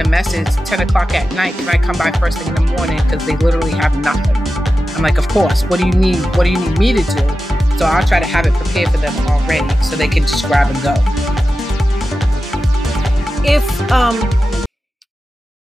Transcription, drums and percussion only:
0.05 kick, closed hi-hat, high woodblock
0.15 closed hi-hat
0.26 open hi-hat, high woodblock
0.36 closed hi-hat
0.47 kick, clap, closed hi-hat
0.57 closed hi-hat, high woodblock
0.68 open hi-hat
0.78 closed hi-hat, high woodblock
0.89 kick, closed hi-hat
0.99 closed hi-hat, high woodblock
1.10 clap, open hi-hat
1.20 closed hi-hat
1.31 snare
1.45 snare
1.59 snare
1.73 kick, closed hi-hat
1.83 closed hi-hat, high woodblock
1.94 open hi-hat
2.04 closed hi-hat
2.15 kick, clap, closed hi-hat, high woodblock
2.25 closed hi-hat
2.36 open hi-hat, high woodblock
2.46 closed hi-hat
2.57 kick, closed hi-hat, high woodblock
2.67 closed hi-hat
2.78 open hi-hat
2.88 closed hi-hat, high woodblock
2.99 kick, clap, closed hi-hat
3.09 closed hi-hat, high woodblock
3.20 open hi-hat
3.30 closed hi-hat, high woodblock
3.41 kick, closed hi-hat
3.51 closed hi-hat
3.62 open hi-hat, high woodblock
3.72 closed hi-hat
3.83 kick, clap, closed hi-hat, high woodblock
3.93 closed hi-hat
4.04 open hi-hat, high woodblock
4.14 closed hi-hat
4.25 kick, closed hi-hat
4.35 closed hi-hat, high woodblock
4.46 open hi-hat
4.56 closed hi-hat, high woodblock
4.66 kick, clap, closed hi-hat
4.77 closed hi-hat, high woodblock
4.87 open hi-hat
4.98 closed hi-hat
5.08 kick, closed hi-hat, high woodblock
5.19 closed hi-hat
5.29 open hi-hat, high woodblock
5.40 closed hi-hat
5.50 kick, clap, closed hi-hat, high woodblock
5.61 closed hi-hat
5.71 open hi-hat
5.82 closed hi-hat, high woodblock
5.92 kick, closed hi-hat
6.03 closed hi-hat, high woodblock
6.13 open hi-hat
6.24 high woodblock
6.34 kick, clap, closed hi-hat
6.45 closed hi-hat
6.55 open hi-hat, high woodblock
6.66 closed hi-hat
6.76 kick, closed hi-hat, high woodblock
6.87 closed hi-hat
6.97 open hi-hat, high woodblock
7.08 closed hi-hat
7.18 kick, clap, closed hi-hat
7.29 closed hi-hat, high woodblock
7.39 open hi-hat
7.50 closed hi-hat, high woodblock
7.60 kick, closed hi-hat
7.71 closed hi-hat, high woodblock
7.81 open hi-hat
7.92 closed hi-hat
8.02 kick, clap, closed hi-hat, high woodblock
8.13 closed hi-hat
8.23 open hi-hat, high woodblock
8.34 closed hi-hat
8.44 kick, closed hi-hat, ride
8.55 closed hi-hat, high woodblock
8.65 open hi-hat
8.76 closed hi-hat
8.86 kick, clap, closed hi-hat, ride, high woodblock
8.97 closed hi-hat
9.07 open hi-hat, high woodblock
9.18 closed hi-hat
9.28 kick, closed hi-hat, ride, high woodblock
9.39 closed hi-hat
9.49 open hi-hat
9.60 closed hi-hat, high woodblock
9.70 kick, clap, closed hi-hat, ride
9.80 closed hi-hat, high woodblock
9.91 open hi-hat
10.01 closed hi-hat, high woodblock
10.12 kick, closed hi-hat, ride
10.22 closed hi-hat
10.33 open hi-hat, high woodblock
10.43 closed hi-hat
10.54 kick, clap, closed hi-hat, ride, high woodblock
10.64 closed hi-hat
10.75 open hi-hat, high woodblock
10.85 closed hi-hat
10.96 kick, closed hi-hat, ride
11.06 closed hi-hat, high woodblock
11.17 open hi-hat
11.27 closed hi-hat, high woodblock
11.38 kick, clap, closed hi-hat, ride
11.48 closed hi-hat, high woodblock
11.59 open hi-hat
11.69 closed hi-hat
11.80 kick, closed hi-hat, ride, high woodblock
11.90 closed hi-hat
12.01 open hi-hat, high woodblock
12.11 closed hi-hat
12.22 kick, clap, closed hi-hat, ride, high woodblock
12.32 closed hi-hat
12.43 open hi-hat
12.53 closed hi-hat, high woodblock
12.64 kick, closed hi-hat, ride
12.74 closed hi-hat, high woodblock
12.85 open hi-hat
12.95 closed hi-hat, high woodblock
13.06 kick, clap, closed hi-hat, ride
13.16 closed hi-hat
13.27 open hi-hat, high woodblock
13.37 closed hi-hat
13.48 kick, closed hi-hat, ride, high woodblock
13.58 closed hi-hat
13.69 open hi-hat, high woodblock
13.79 closed hi-hat
13.90 kick, clap, closed hi-hat, ride
14.00 closed hi-hat, high woodblock
14.11 open hi-hat
14.21 closed hi-hat, high woodblock
14.31 kick, closed hi-hat, ride
14.42 closed hi-hat, high woodblock
14.52 open hi-hat

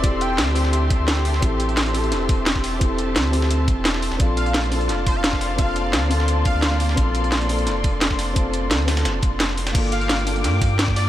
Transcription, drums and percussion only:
0.04 kick, closed hi-hat
0.21 closed hi-hat
0.38 snare, closed hi-hat
0.55 closed hi-hat, open hi-hat
0.65 snare
0.73 closed hi-hat
0.90 kick, closed hi-hat
1.08 snare, closed hi-hat
1.17 snare
1.25 closed hi-hat, open hi-hat
1.34 snare
1.42 kick, closed hi-hat
1.60 closed hi-hat
1.69 closed hi-hat
1.77 snare, closed hi-hat
1.86 closed hi-hat
1.94 closed hi-hat, open hi-hat
2.04 closed hi-hat
2.12 snare, closed hi-hat
2.29 kick, closed hi-hat, open hi-hat
2.46 snare, closed hi-hat
2.56 kick, snare
2.64 snare, closed hi-hat, open hi-hat
2.81 kick, closed hi-hat
2.98 closed hi-hat
3.16 snare, closed hi-hat
3.33 closed hi-hat, open hi-hat
3.42 snare
3.50 closed hi-hat
3.68 kick, closed hi-hat
3.85 snare, closed hi-hat
3.94 snare
4.02 closed hi-hat, open hi-hat
4.12 snare
4.20 kick, closed hi-hat
4.37 closed hi-hat
4.46 closed hi-hat
4.54 snare, closed hi-hat
4.64 closed hi-hat
4.72 closed hi-hat, open hi-hat
4.81 closed hi-hat
4.89 snare, closed hi-hat
5.06 kick, closed hi-hat, open hi-hat
5.24 snare, closed hi-hat
5.33 kick, snare
5.41 snare, closed hi-hat, open hi-hat
5.58 kick, closed hi-hat
5.76 closed hi-hat
5.93 snare, closed hi-hat
6.11 closed hi-hat, open hi-hat
6.20 snare
6.28 closed hi-hat
6.45 kick, closed hi-hat
6.62 snare, closed hi-hat
6.72 snare
6.80 closed hi-hat, open hi-hat
6.89 snare
6.97 kick, closed hi-hat
7.15 closed hi-hat
7.24 closed hi-hat
7.32 snare, closed hi-hat
7.41 closed hi-hat
7.49 closed hi-hat, open hi-hat
7.59 closed hi-hat
7.67 snare, closed hi-hat
7.84 kick, closed hi-hat, open hi-hat
8.01 snare, closed hi-hat
8.10 kick, snare
8.19 snare, closed hi-hat, open hi-hat
8.36 kick, closed hi-hat
8.53 closed hi-hat
8.71 snare, closed hi-hat
8.88 snare, closed hi-hat, open hi-hat
8.97 snare, closed hi-hat
9.05 snare, closed hi-hat
9.23 kick, closed hi-hat
9.40 snare, closed hi-hat
9.49 snare
9.57 closed hi-hat, open hi-hat
9.67 snare, closed hi-hat
9.75 kick, closed hi-hat, crash, ride
9.92 closed hi-hat, ride
10.01 closed hi-hat
10.09 snare, closed hi-hat, ride
10.19 closed hi-hat
10.27 closed hi-hat, open hi-hat, ride
10.36 closed hi-hat
10.44 snare, closed hi-hat, ride
10.62 kick, closed hi-hat, open hi-hat, ride
10.79 snare, closed hi-hat, ride
10.88 kick, snare
10.96 snare, closed hi-hat, open hi-hat, ride

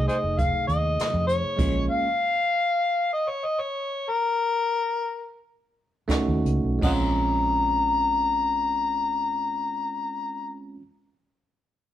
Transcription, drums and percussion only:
0.09 closed hi-hat
0.39 kick, closed hi-hat
0.69 closed hi-hat
0.99 snare, closed hi-hat
1.29 closed hi-hat
1.59 kick, closed hi-hat, crash
6.09 kick, snare, closed hi-hat
6.46 closed hi-hat
6.82 kick, crash

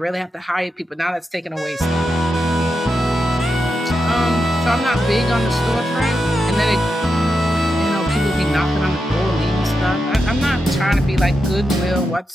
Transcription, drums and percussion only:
10.15 kick, crash
10.41 closed hi-hat
10.66 snare, closed hi-hat, tambourine
10.92 kick, closed hi-hat
11.18 kick, closed hi-hat
11.44 closed hi-hat
11.70 snare, closed hi-hat, tambourine
11.96 closed hi-hat

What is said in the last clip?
really have to hire people. Now that's taking away stuff. Right. Um, so I'm not big on the storefront. And then it, you know, people be knocking on the door, leaving stuff. I, am not trying to be like Goodwill, what's